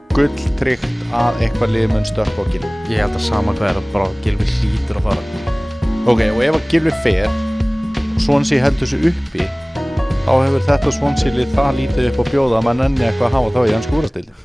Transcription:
Already playing: D#4 E4 G#4
0.10 C#2 E3 F#3 B3 D#4, kick, ride, shaker
0.33 shaker
0.46 kick, ride, shaker
0.69 muted upright bass stroke, ride, shaker
0.82 A#1, snare, hi-hat pedal, ride, shaker
1.05 shaker
1.18 E3 F#3 B3 D#4 C#5, ride, low conga, shaker
1.40 kick, ride, shaker
1.54 G#1 B4, ride, shaker
1.76 shaker
1.90 D#5, kick, ride, shaker
2.11 high conga, shaker
2.25 E2 B4, snare, hi-hat pedal, ride, shaker
2.46 kick, snare, high conga, shaker
2.61 G#4, ride, high conga, low conga, shaker
2.83 ride, shaker
2.97 D#2 F#4, kick, ride, shaker
3.19 A#4, shaker
3.32 D#3 A#3 C#4, ride, shaker
3.55 muted upright bass stroke, ride, shaker
3.67 C#2, snare, hi-hat pedal, ride, shaker
3.90 shaker
4.04 ride, low conga, shaker
4.25 kick, ride, shaker
4.39 B1, kick, ride, shaker
4.62 shaker
4.75 C#2, ride, shaker
4.98 kick, high conga, shaker
5.10 D#2 F3 G3 D4, snare, hi-hat pedal, ride, shaker
5.33 snare, high conga, shaker
5.47 C#5, kick, ride, high conga, low conga, shaker
5.68 ride, shaker
5.82 D2 E3 F#3 C#4, kick, ride, shaker
6.05 shaker
6.18 D5, kick, ride, shaker
6.40 muted upright bass stroke, ride, shaker
6.53 C#2, snare, hi-hat pedal, ride, shaker
6.75 shaker
6.90 E5, ride, low conga, shaker
7.11 kick, ride, shaker
7.24 D2 C#5, ride, shaker
7.47 shaker
7.60 kick, ride, shaker
7.83 high conga, shaker
7.95 D2, snare, hi-hat pedal, ride, shaker
8.17 kick, snare, high conga, shaker
8.31 ride, high conga, low conga, shaker
8.53 ride, shaker
8.66 C#2, kick, ride, shaker
8.89 shaker
9.02 ride, shaker
9.25 muted upright bass stroke, ride, shaker
9.38 E2 E5, snare, hi-hat pedal, ride, shaker
9.60 shaker
9.75 E3 F#3 B3 D#4 D#5, ride, low conga, shaker
9.97 C#5, muted upright bass stroke, kick, ride, shaker
10.10 F#2, kick, ride, low conga, shaker
10.33 shaker
10.47 B4, ride, shaker
10.68 D#5, kick, ride, high conga, shaker
10.82 D2 E5, snare, hi-hat pedal, ride, shaker
11.05 F#5, snare, high conga, shaker
11.18 kick, snare, ride, high conga, low conga, shaker
11.22 A#4
11.40 ride, shaker
11.52 C#2 B3 D#4 E4, kick, ride, shaker
11.56 F#4 C#5
11.75 shaker
11.88 kick, ride, shaker
11.93 B4
12.12 ride, shaker
12.24 snare, hi-hat pedal, ride, shaker
12.47 shaker
12.61 A#4, ride, low conga, shaker
12.83 kick, ride, shaker
12.96 F#2 G#4, ride, shaker
13.19 shaker
13.32 kick, ride, shaker
13.55 high conga, shaker
13.67 E2 B3 E4 F#4 D#5, snare, hi-hat pedal, ride, shaker
13.71 F#4
13.89 kick, snare, shaker

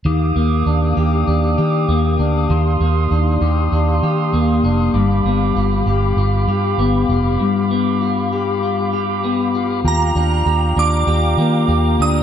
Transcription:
0.05 D#2 D#3 G4 F5 D6 D#6
0.36 D#2 A#3
0.66 D#2 D4
0.97 D#2 G4
1.27 D#2 D4
1.58 D#3 G4
1.88 D#2 A#3
2.19 D2 D4
2.49 D#2 D#3 C6
2.80 D#2 A#3
3.11 D#2 D4
3.41 D#2 G4
3.72 D#2 D4
4.03 D#3 G4
4.33 D#2 A#3
4.63 F1 D4
4.94 G1 G2 F5 B5 D6
5.25 G1 B3
5.56 G1 F4
5.86 G1 G4
6.17 G1 F4
6.47 G2 G4
6.78 G1 B3
7.09 F1 F4
7.40 G2
7.71 B3
8.02 F4
8.32 G4
8.63 F4
8.93 G4
9.24 B3
9.55 F4
9.84 D#2 F4 G4 F5 G5 A#5
10.15 D#2 D4
10.46 D#2 G4
10.76 D#2 D4 D6
11.07 D#2 G4
11.37 D#3 A#3
11.68 D#2 G4
11.99 D2 D4 D#6

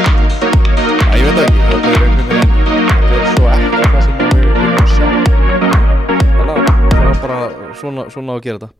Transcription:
Already playing: F#3 A#3 D#4 A#4 F5
0.06 kick, clap, closed hi-hat
0.18 closed hi-hat
0.30 open hi-hat
0.41 F#3 A#3 D#4 A#4 C#5, closed hi-hat
0.53 kick, closed hi-hat
0.65 finger snap, closed hi-hat
0.77 F#3 A#3 D#4 A#4 D#5, open hi-hat
0.89 closed hi-hat
1.00 kick, clap, closed hi-hat
1.12 F#3 A#3 D#4 A#4 D#5, finger snap, closed hi-hat
1.24 open hi-hat
1.36 closed hi-hat
1.48 F#3 D#4 D#5, kick, closed hi-hat
1.60 open hi-hat
1.71 finger snap, open hi-hat
1.83 F#3 A#3 D#4 A#4 F5, closed hi-hat
1.95 kick, clap
2.07 closed hi-hat
2.19 open hi-hat
2.30 F#3 A#3 D#4 A#4 C#5, closed hi-hat
2.42 kick
2.54 closed hi-hat
2.66 F#3 A#3 D#4 A#4 D#5, open hi-hat
2.78 closed hi-hat
2.89 kick, clap
3.01 F#3 A#3 D#4 A#4 D#5, closed hi-hat
3.13 open hi-hat
3.25 closed hi-hat
3.37 F3 A#3 D4 A#4, kick
3.60 open hi-hat
3.72 F3 A#3 D4 A#4 F5, closed hi-hat
3.84 kick, clap
3.96 closed hi-hat
4.08 open hi-hat
4.19 F3 A#3 D4 A#4 D5, closed hi-hat
4.31 kick
4.43 finger snap, closed hi-hat
4.55 F3 A#3 D4 A#4 D5, open hi-hat
4.67 closed hi-hat
4.78 kick, clap
4.90 F3 A#3 D4 A#4 D5, finger snap, closed hi-hat
5.02 open hi-hat
5.14 closed hi-hat
5.26 F#3 A#3 C#4 C#5, kick
5.38 open hi-hat
5.49 finger snap, open hi-hat
5.61 F#3 A#3 C#4 A#4 D#5, closed hi-hat
5.73 kick, clap
5.97 open hi-hat
6.08 F#3 A#3 C#4 A#4 C#5, closed hi-hat
6.20 kick
6.32 closed hi-hat
6.44 finger snap, open hi-hat
6.56 F#3 A#3 C#4 A#4 C#5, closed hi-hat
6.67 kick, clap
6.91 D#1 F#3 A#3 D#4 A#4 D#5, kick

